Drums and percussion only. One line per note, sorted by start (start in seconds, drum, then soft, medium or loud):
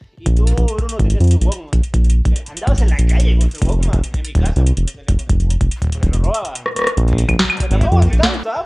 0.26 kick loud
0.26 closed hi-hat medium
0.36 closed hi-hat soft
0.47 closed hi-hat medium
0.57 kick medium
0.57 closed hi-hat medium
0.68 closed hi-hat medium
0.78 kick medium
0.78 closed hi-hat soft
0.89 closed hi-hat medium
0.99 kick loud
0.99 closed hi-hat soft
1.10 closed hi-hat medium
1.20 closed hi-hat soft
1.24 closed hi-hat soft
1.27 closed hi-hat soft
1.31 closed hi-hat medium
1.42 closed hi-hat medium
1.52 closed hi-hat medium
1.73 kick loud
1.73 closed hi-hat medium
1.83 closed hi-hat soft
1.94 kick loud
1.94 closed hi-hat medium
2.04 closed hi-hat soft
2.10 closed hi-hat medium
2.25 kick medium
2.25 closed hi-hat soft
2.36 closed hi-hat medium
2.46 closed hi-hat soft
2.57 closed hi-hat medium
2.67 kick loud
2.67 closed hi-hat medium
2.78 closed hi-hat medium
2.88 closed hi-hat soft
2.99 closed hi-hat medium
3.09 closed hi-hat medium
3.20 closed hi-hat medium
3.41 closed hi-hat medium
3.51 closed hi-hat soft
3.55 closed hi-hat soft
3.58 kick loud
3.58 closed hi-hat soft
3.62 closed hi-hat medium
3.65 closed hi-hat soft
3.69 closed hi-hat soft
3.72 closed hi-hat soft
3.83 closed hi-hat medium
3.93 kick loud
3.93 closed hi-hat medium
4.04 closed hi-hat medium
4.14 kick medium
4.14 closed hi-hat soft
4.25 closed hi-hat medium
4.35 kick loud
4.35 closed hi-hat medium
4.38 kick medium
4.40 kick medium
4.43 kick medium
4.43 closed hi-hat medium
4.56 closed hi-hat soft
4.67 closed hi-hat medium
4.77 closed hi-hat soft
4.88 closed hi-hat medium
5.08 kick loud
5.08 closed hi-hat medium
5.19 closed hi-hat medium
5.29 kick loud
5.29 closed hi-hat medium
5.40 closed hi-hat soft
5.50 closed hi-hat medium
5.61 kick loud
5.61 closed hi-hat medium
5.71 closed hi-hat medium
5.82 kick medium
5.82 closed hi-hat soft
5.84 kick medium
5.87 kick medium
5.90 kick soft
5.90 closed hi-hat medium
5.95 kick soft
5.98 kick soft
6.00 kick soft
6.00 closed hi-hat medium
6.03 kick loud
6.13 closed hi-hat medium
6.24 closed hi-hat soft
6.34 closed hi-hat medium
6.45 closed hi-hat soft
6.55 closed hi-hat medium
6.66 cross-stick soft
6.76 cross-stick soft
6.76 closed hi-hat medium
6.79 cross-stick soft
6.82 cross-stick medium
6.84 cross-stick medium
6.87 cross-stick medium
6.87 closed hi-hat soft
6.97 closed hi-hat medium
7.08 closed hi-hat soft
7.13 kick loud
7.18 closed hi-hat loud
7.29 kick loud
7.29 closed hi-hat medium
7.29 claves medium
7.34 kick medium
7.39 kick medium
7.39 snare loud
7.39 closed hi-hat medium
7.44 kick medium
7.50 closed hi-hat soft
7.50 claves medium
7.57 kick loud
7.57 closed hi-hat soft
7.60 closed hi-hat medium
7.64 closed hi-hat soft
7.71 closed hi-hat medium
7.81 kick loud
7.81 closed hi-hat medium
7.92 closed hi-hat soft
8.02 kick loud
8.02 closed hi-hat medium
8.13 closed hi-hat medium
8.23 kick loud
8.23 snare loud
8.23 closed hi-hat medium
8.34 closed hi-hat soft